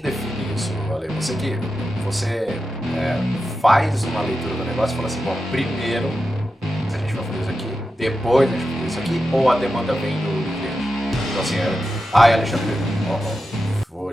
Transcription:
<<
  \new Staff \with { instrumentName = "Distorted electric guitar" } { \clef bass \time 4/4 \key cis \minor \tempo 4 = 87 <cis, gis, cis>8 <cis, gis,>16 <cis, gis,>8 r16 <gis, dis>16 <cis, gis,>8 <cis, gis,>16 <cis, gis,>16 <cis, gis,>8 r16 <cis, gis,>8 | <e, b, e>8 <b, fis>16 <cis, gis,>16 r16 <cis, gis,>8 <e, b, e>4.~ <e, b, e>16 <fis, cis fis>8 | <cis, gis, cis>8 <cis, gis,>16 <cis, gis,>8 r16 <gis, dis>16 <cis, gis,>8 <cis, gis,>16 <cis, gis,>16 <cis, gis,>8 r16 <cis, gis,>8 | <b, fis>16 <e, b, e>8 <cis, gis,>16 <e, b, e>8 <cis, gis, cis>8 <fis, cis>16 <gis, dis gis>8. <cis, gis, cis>8 <cis gis cis'>8 |
<cis, gis, cis>8 <cis, gis,>16 <cis, gis,>8 r16 <gis, dis>16 <cis, gis,>8 <cis, gis,>16 <cis, gis,>16 <cis, gis,>8 r16 <cis, gis,>8 | }
  \new Staff \with { instrumentName = "Distorted electric guitar" } { \clef bass \time 4/4 \key cis \minor <cis, gis, cis>8 <cis, gis,>16 <cis, gis,>8 r16 <gis, dis>16 <cis, gis,>8 <cis, gis,>16 <cis, gis,>16 <cis, gis,>8 r16 <cis, gis,>8 | <e, b, e>8 <b, fis>16 <cis, gis,>16 r16 <cis, gis,>8 <e, b, e>4.~ <e, b, e>16 <fis, cis fis>8 | <cis, gis, cis>8 <cis, gis,>16 <cis, gis,>8 r16 <gis, dis>16 <cis, gis,>8 <cis, gis,>16 <cis, gis,>16 <cis, gis,>8 r16 <cis, gis,>8 | <b, fis>16 <e, b, e>8 <cis, gis,>16 <e, b, e>8 <cis, gis, cis>8 <fis, cis>16 <gis, dis gis>8. <cis, gis, cis>8 <cis gis cis'>8 |
<cis, gis, cis>8 <cis, gis,>16 <cis, gis,>8 r16 <gis, dis>16 <cis, gis,>8 <cis, gis,>16 <cis, gis,>16 <cis, gis,>8 r16 <cis, gis,>8 | }
  \new Staff \with { instrumentName = "Distorted electric guitar" } { \clef bass \time 4/4 \key cis \minor r1 | r1 | r1 | r1 |
<cis, gis, cis>8 <cis, gis,>16 <cis, gis,>8 r16 <gis, dis>16 <cis, gis,>8 <cis, gis,>16 <cis, gis,>16 <cis, gis,>8 r16 <cis, gis,>8 | }
  \new Staff \with { instrumentName = "Picked electric bass" } { \clef bass \time 4/4 \key cis \minor cis,,8 cis,,16 cis,,8 r16 gis,,16 cis,,8 cis,,16 cis,,16 cis,,8 r16 cis,,8 | e,,8 b,,16 cis,,16 r16 cis,,8 e,,4.~ e,,16 fis,,8 | cis,,8 cis,,16 cis,,8 r16 gis,,16 cis,,8 cis,,16 cis,,16 cis,,8 r16 cis,,8 | b,,16 e,,8 cis,,16 e,,8 cis,,8 fis,,16 gis,,8. cis,,8 cis,8 |
cis,,8 cis,,16 cis,,8 r16 gis,,16 cis,,8 cis,,16 cis,,16 cis,,8 r16 cis,,8 | }
  \new DrumStaff \with { instrumentName = "Drums" } \drummode { \time 4/4 r4 r4 r4 r4 | r4 r4 r4 r4 | r4 r4 r4 r4 | r4 r4 r4 r4 |
<cymc bd>4 hho8 bd8 <hho sn>4 hho4 | }
>>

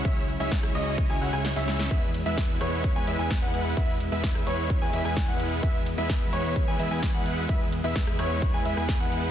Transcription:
<<
  \new Staff \with { instrumentName = "Grand piano" } { \time 4/4 \key e \major \tempo 4 = 129 e''16 r8 e''8. dis''8. gis''16 fis''16 gis''16 r16 e''8. | e''16 r8 e''8. cis''8. gis''16 e''16 gis''8 fis''8. | e''16 r8 e''8. cis''8. gis''16 e''16 gis''8 fis''8. | e''16 r8 e''8. cis''8. gis''16 e''16 gis''8 fis''8. |
e''16 r8 e''8. cis''8. gis''16 e''16 gis''8 fis''8. | }
  \new Staff \with { instrumentName = "Supersaw synth" } { \time 4/4 \key e \major <gis cis' e' cis'' e''>16 r8 <gis cis' e' cis'' e''>8. <gis cis' e' cis'' dis''>8. <gis cis' e' cis'' gis''>16 <gis cis' e' cis'' fis''>16 <gis cis' e' cis'' gis''>16 r16 <gis cis' e' cis'' e''>8. | <gis b e' b' e''>16 r8 <gis b e' b' e''>8. <gis b e' b' cis''>8. <gis b e' b' gis''>16 <gis b e' b' e''>16 <gis b e' b' gis''>8 <gis b e' b' fis''>8. | <gis b e' b' e''>16 r8 <gis b e' b' e''>8. <gis b e' b' cis''>8. <gis b e' b' gis''>16 <gis b e' b' e''>16 <gis b e' b' gis''>8 <gis b e' b' fis''>8. | <gis b e' b' e''>16 r8 <gis b e' b' e''>8. <gis b e' b' cis''>8. <gis b e' b' gis''>16 <gis b e' b' e''>16 <gis b e' b' gis''>8 <gis b e' b' fis''>8. |
<gis b e' b' e''>16 r8 <gis b e' b' e''>8. <gis b e' b' cis''>8. <gis b e' b' gis''>16 <gis b e' b' e''>16 <gis b e' b' gis''>8 <gis b e' b' fis''>8. | }
  \new Staff \with { instrumentName = "Analog synth pad" } { \clef bass \time 4/4 \key e \major << { e'1 | e'1~ | e'1 | r1 |
r1 | } \\ { <cis fis>1 | <b, gis>1~ | <b, gis>1~ | <b, gis>1~ |
<b, gis>1 | } >> }
  \new Staff \with { instrumentName = "Analog synth bass" } { \clef bass \time 4/4 \key e \major cis,8. cis,8. cis,8. cis,16 cis,16 cis,8 cis,8. | e,8. e,8. e,8. e,16 e,16 e,8 e,8. | e,8. e,8. e,8. e,16 e,16 e,8 e,8. | e,8. e,8. e,8. e,16 e,16 e,8 e,8. |
e,8. e,8. e,8. e,16 e,16 e,8 e,8. | }
  \new DrumStaff \with { instrumentName = "Drums" } \drummode { \time 4/4 <hh bd>16 hh16 hho16 hh16 <hh bd sn>16 <hh ss>16 hho16 hh16 <hh bd>16 hh16 hho16 <hh ss>16 <hh sn>16 <hh sn>16 <hho sn>16 <hh sn>16 | <hh bd cymr>16 hh16 <hho cymr>16 hh16 <hh bd cymr sn>16 hh16 <hho cymr ss>16 hh16 <hh bd cymr>16 hh16 <hho cymr>16 hh16 <hh bd cymr sn>16 hh16 <hho cymr>16 hh16 | <hh bd cymr>16 hh16 <hho cymr>16 hh16 <hh bd cymr sn>16 <hh ss>16 <hho cymr>16 hh16 <hh bd cymr>16 hh16 <hho cymr>16 <hh ss>16 <hh bd cymr sn>16 hh16 <hho cymr>16 hh16 | <hh bd cymr>16 hh16 <hho cymr>16 hh16 <hh bd cymr sn>16 hh16 <hho cymr>16 hh16 <hh bd cymr>16 hh16 <hho cymr>16 hh16 <hh bd cymr sn>16 hh16 <hho cymr>16 hh16 |
<hh bd cymr>16 hh16 <hho cymr>16 hh16 <hh bd cymr sn>16 <hh ss>16 <hho cymr ss>16 hh16 <hh bd cymr>16 hh16 <hho cymr>16 <hh ss>16 <hh bd cymr sn>16 hh16 <hho cymr>16 hh16 | }
>>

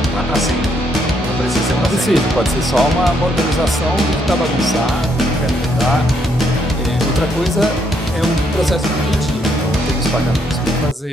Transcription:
<<
  \new Staff \with { instrumentName = "Distorted electric guitar" } { \clef bass \time 4/4 \key d \lydian \tempo 4 = 198 <e, b, e>8 <e, b, e>8 <e, b, e>8 <e, b, e>8 <e, b, e>8 <e, b, e>8 <e, b, e>8 <b, fis b>8 | <b, fis b>8 <b, fis b>8 <b, fis b>8 <b, fis b>8 <b, fis b>8 <b, fis b>8 <b, fis b>8 <b, fis b>8 | <e, b, e>8 <e, b, e>8 <e, b, e>8 <e, b, e>8 <e, b, e>8 <e, b, e>8 <e, b, e>8 <e, b, e>8 | <d a d'>8 <d a d'>8 <d a d'>8 <d a d'>8 <b, fis b>8 <b, fis b>8 <b, fis b>8 <b, fis b>8 |
<e, b, e>8 <e, b,>8 <e, b,>8 <e, b,>8 <e, b, e>8 <e, b,>8 <e, b,>8 <e, b,>8 | <e, b, e>8 <e, b,>8 <e, b,>8 <e, b, e>8 <e, b,>8 <e, b,>8 <e, b,>8 <a, e a>8 | <a, e a>8 <a, e>8 <a, e>8 <a, e>8 <a, e a>8 <a, e>8 <a, e>8 <d a d'>8 | <d a d'>8 <d a>8 <d a>8 <d a d'>8 <d a>8 <d a>8 <d a>8 <d a>8 |
<e, b, e>8 <e, b,>8 <e, b,>8 <e, b,>8 <e, b, e>8 <e, b,>8 <e, b,>8 <e, b,>8 | }
  \new Staff \with { instrumentName = "Analog synth bass" } { \clef bass \time 4/4 \key d \lydian e,,8 e,,8 e,,4 e,,4 b,,8 b,,8 | b,,8 b,,8 b,,8 b,,8 a,4 b,,8 b,,8 | e,,8 e,,8 e,,4 e,,4 b,,8 e,,8 | d,8 d,8 d,8 cis,8 b,,4 b,,8 b,,8 |
e,,8 e,,8 e,,8 e,,8 e,,8 b,,8 e,,8 d,8 | e,,8 e,,8 d,,8 e,,8 e,,8 b,,8 gis,,8 a,,8 | a,,8 a,,8 a,,8 a,,8 a,,8 e,8 a,,8 d,8 | d,8 d,8 b,,8 d,8 d,8 a,8 d,8 fis,8 |
e,,8 e,,8 e,,8 e,,8 e,,8 b,,8 e,,8 d,8 | }
  \new DrumStaff \with { instrumentName = "Drums" } \drummode { \time 4/4 <cymc bd>4 <cymc sn>8 bd8 <cymc bd>4 <cymc sn>8 bd8 | cymc4 <cymc sn>8 bd8 <cymc bd>4 <cymc sn>8 bd8 | <cymc bd>4 <cymc sn>8 bd8 <cymc bd>4 <cymc sn>8 bd8 | <cymc bd>4 <cymc sn>8 bd8 <bd sn>8 sn8 sn8 sn8 |
<hho bd>8 <hho bd>8 <hho sn>8 hho8 <hho bd>8 <hho bd>8 <hho sn>8 hho8 | <hho bd>8 <hho bd>8 <hho sn>8 hho8 <hho bd>8 <hho bd>8 <hho sn>8 <hho bd>8 | hho8 <hho bd>8 <hho sn>8 hho8 <hho bd>8 <hho bd>8 <hho sn>8 <hho bd>8 | hho8 <hho bd>8 <hho sn>8 hho8 <hho bd>8 <hho bd>8 <hho sn>8 hho8 |
<cymc bd>8 <hho bd>8 <hho sn>8 hho8 <hho bd>8 <hho bd>8 <hho sn>8 hho8 | }
>>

